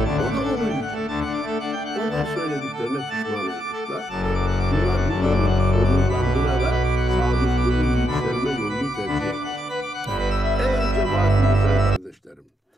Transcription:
<<
  \new Staff \with { instrumentName = "Pipe organ" } { \time 4/4 \key d \major \tempo 4 = 121 a''16 fis''16 d'''16 a'16 fis''16 g''16 fis''16 a'16 a''16 fis''16 d'''16 a'16 fis''16 g''16 fis''16 a'16 | a''16 a'16 d'''16 fis''16 d'''16 a'16 d'''16 fis''16 a''16 a'16 d'''16 fis''16 d'''16 a'16 d'''16 fis''16 | a''16 a'16 d'''16 fis''16 d'''16 a'16 d'''16 fis''16 a''16 a'16 d'''16 fis''16 d'''16 a'16 d'''16 fis''16 | b''16 b'16 d'''16 fis''16 d'''16 b'16 d'''16 fis''16 b''16 b'16 d'''16 fis''16 d'''16 b'16 d'''16 fis''16 |
b''16 b'16 d'''16 fis''16 d'''16 b'16 d'''16 fis''16 b''16 b'16 d'''16 fis''16 d'''16 b'16 d'''16 fis''16 | b''16 b'16 e'''16 e''16 e'''16 b'16 e'''16 e''16 b''16 b'16 e'''16 e''16 e'''16 b'16 e'''16 e''16 | }
  \new Staff \with { instrumentName = "Pipe organ" } { \clef bass \time 4/4 \key d \major << { \tuplet 3/2 { d8 a8 d'8 a8 r8 a8 d8 d'8 a8 d'8 r8 a8 } | d16 r4. r16 a16 r4. r16 | fis,2 fis,16 d'16 r4. | b,2 fis16 r4. r16 |
d16 r4. r16 d16 d'16 r4. | g,2 g,2 | } \\ { d,8 r4. d,8 r4. | d,16 r2. r8. | fis,,2 fis,,2 | b,,1 |
d,16 r4. r16 d,16 r4. r16 | g,,2 g,,2 | } >> }
>>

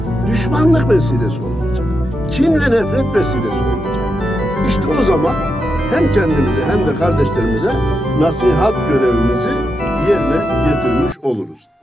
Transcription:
<<
  \new Staff \with { instrumentName = "Pipe organ" } { \time 4/4 \key e \minor \tempo 4 = 86 << { r1 | r1 | r1 | d''2 e''2 | } \\ { r1 | r8 fis'8 g'8 b'8 a'16 b'16 c''8 d''8 e''8 | b'16 c''16 b'8 a'16 g'16 fis'8 r16 b'16 a'8 g'4 | g'8 fis'4. e'4 g'16 fis'16 e'16 d'16 | } >> }
  \new Staff \with { instrumentName = "Pipe organ" } { \clef bass \time 4/4 \key e \minor << { fis16 g16 fis8 e16 d16 cis8 r16 fis16 e8 d4 | d'16 c'16 d'16 c'16 b8 a16 g16 fis4 a16 b16 c'16 d'16 | dis'2 e'4 d'8 c'8 | b8 a8 b8 d'8 b16 c'16 d'8 e'8 fis'8 | } \\ { <ais,, ais,>2 <b,, b,>4 <a,, a,>8 <g,, g,>8 | <g,, g,>8 <a,, a,>8 <b,, b,>8 <g,, g,>8 <a,, a,>8 <g,, g,>8 <fis,, fis,>8 <e,, e,>8 | <dis,, dis,>8 <g,, g,>8 <fis,, fis,>8 <a,, a,>8 <g,, g,>8 <a,, a,>8 <b,, b,>8 <c, c>8 | <b,, b,>8 <c, c>8 <b,, b,>8 <a,, a,>8 <g,, g,>8 <a,, a,>8 <b,, b,>8 <c, c>8 | } >> }
>>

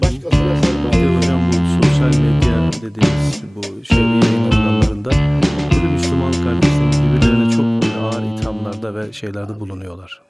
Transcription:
<<
  \new Staff \with { instrumentName = "Clean electric guitar" } { \clef bass \time 4/4 \key d \minor \tempo 4 = 100 r8 d8 d8 f4. d4 | e8 r8 d8 r4 bes4 a8 | r8 d8 d8 f4. d4 | bes4 a2 d4 | }
  \new Staff \with { instrumentName = "Fingered electric bass" } { \clef bass \time 4/4 \key d \minor r8 d,8 d,8 f,4. d,4 | e,8 r8 d,8 r4 bes,4 a,8 | r8 d,8 d,8 f,4. d,4 | bes,4 a,2 d,4 | }
  \new DrumStaff \with { instrumentName = "Drums" } \drummode { \time 4/4 <hh bd>8 <hh bd>8 <hh sn>8 <hh bd>8 hh8 hh8 <hh sn>8 hh8 | <hh bd>8 hh8 <hh sn>8 hh8 hh8 <hh bd>8 <hh sn>8 <hh bd>8 | <hh bd>8 <hh bd>8 <hh sn>16 sn16 <hh bd>8 hh8 hh8 <hh sn>8 hh8 | <hh bd>8 hh8 <hh sn>8 hh8 <hh bd>8 hh8 <hh sn>8 hh8 | }
>>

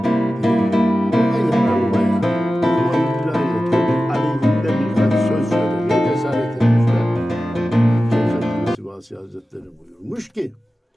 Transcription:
\new Staff \with { instrumentName = "Nylon-string guitar" } { \time 4/4 \key f \major \tempo 4 = 109 << { <g bes e'>8 r16 <g bes e'>8 <g bes e'>8. <g bes e'>8. <g bes e'>8. <g bes e'>8 | <c' e' a'>8 r16 <c' e' a'>8 <c' e' a'>8. <c' e' a'>8 r16 <c' e' a'>8. <c' e' a'>16 r16 | <g c' ees'>16 r16 <g c' ees'>8 <g c' ees'>16 <g c' ees'>8. <c' ees' a'>8 r16 <c' ees' a'>8. <c' ees' a'>16 r16 | \key bes \major <f a d'>16 r16 <f a d'>8 r16 <f a d'>8 <f a d'>16 <f a d'>8 r16 <f a d'>8 <f a d'>8 <ces' f' g'>16 | } \\ { c4 g,4 c4 g,4 | f4 c4 f4 c4 | a,4 a,4 f4 c4 | bes,4 f,4 bes,4 f,4 | } >> }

